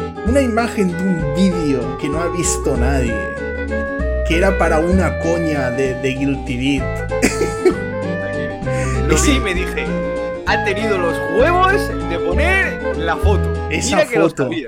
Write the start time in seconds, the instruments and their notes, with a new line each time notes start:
0.15 steel-string acoustic guitar B3 D4 G4, clarinet G#4
0.26 upright bass E2, steel-string acoustic guitar E3 B3 D4 G#4
0.58 steel-string acoustic guitar E3 B3 D4 G#4
0.75 steel-string acoustic guitar B3 D4 G#4, clarinet A4
0.88 steel-string acoustic guitar E3 B3 D4 G#4, clarinet B4
1.06 steel-string acoustic guitar B3 D4 G#4
1.19 upright bass A1, steel-string acoustic guitar E3 G3 C4 E4 A4, clarinet C5
1.50 steel-string acoustic guitar E3 G3 C4 E4 A4, clarinet A4
1.68 steel-string acoustic guitar C4 E4 A4
1.81 steel-string acoustic guitar E3 G3 C4 E4 A4, clarinet G4
1.99 steel-string acoustic guitar C4 E4 A4, clarinet F#4
2.12 upright bass A1, steel-string acoustic guitar E3 G3 C#4 E4 A4
2.43 upright bass B1, steel-string acoustic guitar E3 G3 C#4 E4 A4
2.62 steel-string acoustic guitar C#4 E4 A4, clarinet A4
2.74 upright bass C#2, steel-string acoustic guitar E3 G3 C#4 E4 A4, clarinet B4
2.92 steel-string acoustic guitar C#4 E4 A4
3.05 upright bass D2, steel-string acoustic guitar D3 F#3 A3 C#4 F#4, clarinet C#5
3.37 steel-string acoustic guitar D3 F#3 A3 C#4 F#4, clarinet B4
3.55 steel-string acoustic guitar A3 C#4 F#4, clarinet B4
3.68 steel-string acoustic guitar D3 F#3 A3 C#4 F#4, clarinet C#5
3.86 steel-string acoustic guitar A3 C#4 F#4
3.99 upright bass B1, steel-string acoustic guitar B2 F#3 A3 D#4 F#4, clarinet D#5
4.30 steel-string acoustic guitar B2 F#3 A3 D#4 F#4, clarinet B4
4.48 steel-string acoustic guitar A3 D#4 F#4, clarinet B4
4.61 steel-string acoustic guitar B2 F#3 A3 D#4 F#4
4.79 steel-string acoustic guitar A3 D#4 F#4, clarinet C5
4.91 upright bass E2, steel-string acoustic guitar E3 B3 D4 G4, clarinet D5
5.23 steel-string acoustic guitar E3 B3 D4 G4
5.42 steel-string acoustic guitar B3 D4 G4
5.54 steel-string acoustic guitar E3 B3 D4 G4
5.72 steel-string acoustic guitar B3 D4 G4
5.85 upright bass B1, steel-string acoustic guitar E3 B3 D4 G4
6.15 steel-string acoustic guitar E3 B3 D4 G4
6.33 steel-string acoustic guitar B3 D4 G4
6.46 steel-string acoustic guitar E3 B3 D4 G4
6.65 steel-string acoustic guitar B3 D4 G4
6.77 upright bass A1, steel-string acoustic guitar E3 G3 C4 E4 A4, violin C5, clarinet E5
6.98 violin G4, clarinet B4
7.09 steel-string acoustic guitar E3 G3 C4 E4 A4, violin A4, clarinet C5
7.26 steel-string acoustic guitar C4 E4 A4, violin E4, clarinet A4
7.39 steel-string acoustic guitar E3 G3 C4 E4 A4
7.57 steel-string acoustic guitar C4 E4 A4
7.70 upright bass G1, steel-string acoustic guitar D3 F3 B3 D4 G4, violin G4, clarinet B4
7.88 violin A4
7.92 clarinet C5
8.02 steel-string acoustic guitar D3 F3 B3 D4 G4, violin B4, clarinet D5
8.20 steel-string acoustic guitar B3 D4 G4
8.33 steel-string acoustic guitar D3 F3 B3 D4 G4
8.50 steel-string acoustic guitar B3 D4 G4
8.62 upright bass C2, steel-string acoustic guitar C3 G3 B3 E4 G4, violin G4
8.66 clarinet C5
8.82 violin E4, clarinet G4
8.93 steel-string acoustic guitar C3 G3 B3 E4 G4, violin E4, clarinet A4
9.11 steel-string acoustic guitar B3 E4 G4, violin E4, clarinet G4
9.23 steel-string acoustic guitar C3 G3 B3 E4 G4
9.42 steel-string acoustic guitar B3 E4 G4
9.54 upright bass A#1, steel-string acoustic guitar F3 G#3 D4 F4 A#4, violin F4
9.59 clarinet G#4
9.74 violin G4, clarinet A#4
9.85 steel-string acoustic guitar F3 G#3 D4 F4 A#4, violin G#4, clarinet C5
10.03 steel-string acoustic guitar D4 F4 A#4
10.16 steel-string acoustic guitar F3 G#3 D4 F4 A#4
10.34 steel-string acoustic guitar D4 F4 A#4
10.46 upright bass A1, steel-string acoustic guitar C#3 E3 A3 C#4 G#4, violin E5
10.51 clarinet G#5
10.66 violin B4, clarinet D#5
10.77 steel-string acoustic guitar C#3 E3 A3 C#4 G#4, violin C#5
10.81 clarinet E5
10.95 steel-string acoustic guitar A3 C#4 G#4, violin A4, clarinet C#5
11.08 steel-string acoustic guitar C#3 E3 A3 C#4 G#4
11.26 steel-string acoustic guitar A3 C#4 G#4
11.39 upright bass A1, steel-string acoustic guitar E3 G3 C#4 E4 A4, violin C#5, clarinet E5
11.58 violin G4
11.62 clarinet B4
11.69 steel-string acoustic guitar E3 G3 C#4 E4 A4, violin A4
11.74 clarinet C#5
11.89 steel-string acoustic guitar C#4 E4 A4, violin E4, clarinet A4
12.00 steel-string acoustic guitar E3 G3 C#4 E4 A4
12.18 steel-string acoustic guitar C#4 E4 A4
12.30 upright bass D2, steel-string acoustic guitar D3 F3 C4 D4 A4, violin A4
12.36 clarinet D5
12.51 violin F4, clarinet B4
12.62 steel-string acoustic guitar D3 F3 C4 D4 A4
12.79 steel-string acoustic guitar C4 D4 A4, violin A4
12.84 clarinet C5
12.90 steel-string acoustic guitar D3 F3 C4, violin E4, clarinet G4
12.94 steel-string acoustic guitar D4 A4, violin F4, clarinet A4
13.11 steel-string acoustic guitar C4 D4 A4, violin E4, clarinet G#4
13.23 upright bass E2, steel-string acoustic guitar E3 B3 D4 G#4
13.54 steel-string acoustic guitar E3 B3 D4 G#4
13.73 steel-string acoustic guitar B3 D4 G#4
13.84 steel-string acoustic guitar E3 B3 D4 G#4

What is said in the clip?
una imagen de un vídeo que no ha visto nadie, que era para una coña de, de Guilty Beat lo vi y me dije, ha tenido los huevos de poner la foto. Esa foto,